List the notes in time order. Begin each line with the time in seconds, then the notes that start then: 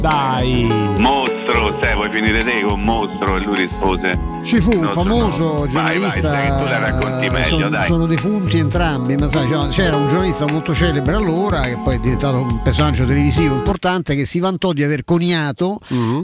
Already playing: F#3 A3 B3 C#4 A4 C#5 F#5 B5
0.11 E4, finger snap, shaker
0.26 shaker
0.39 kick, shaker
0.53 F#1 F#3 B3 C#4 C#5, low conga, shaker
0.69 G#4, shaker
0.83 high conga, shaker
0.97 kick, shaker
1.13 shaker
1.26 A4, finger snap, shaker
1.42 shaker
1.54 C#2 G#4, high conga, shaker
1.70 low conga, shaker
1.82 G#1 F#3 A3 C4 A4 G#5 C6, kick, shaker
1.99 shaker
2.13 shaker
2.27 G#1, kick, high conga, shaker
2.41 finger snap, shaker
2.57 shaker
2.70 kick, shaker
2.84 F#1 F#3 A3 C4 G#4, low conga, shaker
2.99 shaker
3.14 high conga, shaker
3.26 F#3 A3 C4 G#4, kick, shaker
3.43 shaker
3.56 finger snap, shaker
3.70 F#3 A3 C4 G#4, kick, shaker
3.85 D#1, high conga, shaker
4.01 shaker
4.12 C#2 E3 B3 C#4 G#4 B4 C#6, kick, shaker
4.30 shaker
4.44 shaker
4.57 C#2, kick, high conga, shaker
4.72 finger snap, shaker
4.88 shaker
5.00 kick, shaker
5.13 B1 E3 B3 C#4 C#5, low conga, shaker
5.30 shaker
5.43 high conga, shaker
5.58 kick, shaker
5.74 shaker
5.87 finger snap, shaker
6.02 shaker
6.15 E2, high conga, shaker
6.30 low conga, shaker
6.43 E2 E3 B3 D#4 B4 D#6, kick, shaker
6.60 shaker
6.74 shaker
6.88 E2, kick, high conga, shaker
7.02 finger snap, shaker
7.18 shaker
7.31 kick, shaker
7.44 B1 E3 B3 D#4 G#4, low conga, shaker
7.60 shaker
7.75 high conga, shaker
7.89 kick, shaker
8.04 shaker
8.18 finger snap, shaker
8.33 shaker
8.46 G#2, high conga, shaker
8.62 shaker
8.74 A1 F#3 B3 C#4 A4 E5 F#5 C#6, kick, shaker
8.91 shaker
9.05 shaker
9.19 A1, kick, high conga, shaker
9.33 E4, finger snap, shaker
9.49 shaker
9.62 kick, shaker
9.75 F#1 F#3 B3 C#4 C#5, low conga, shaker
9.85 A4
9.91 G#4, shaker
10.05 high conga, shaker
10.19 kick, shaker
10.35 shaker
10.48 finger snap, shaker
10.64 shaker
10.77 C#2 F#4, high conga, shaker
10.92 low conga, shaker
11.04 G#1 F#3 A3 C4 A4 G#5 C6, kick, shaker
11.22 shaker
11.35 shaker
11.49 G#1, kick, high conga, shaker
11.64 finger snap, shaker
11.79 shaker
11.92 kick, shaker
12.06 F#1 F#3 A3 C4 G#4, low conga, shaker
12.22 shaker
12.36 high conga, shaker
12.50 kick, shaker
12.65 D#2, shaker
12.79 finger snap, shaker
12.94 kick, shaker
13.08 high conga, shaker
13.23 shaker
13.35 F#1 F#3 A3 E4 G#4 F#5 G#5 E6, kick, shaker
13.52 shaker
13.66 muted conga, high conga, shaker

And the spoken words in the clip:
Dai. Mostro, sai, vuoi finire te con mostro? E lui rispose ci fu un famoso no. giornalista, vai, vai, sono, sono, defunti entrambi, ma sai, c'era un giornalista molto celebre allora, che poi è diventato un personaggio televisivo importante, che si vantò di aver coniato, uh-huh.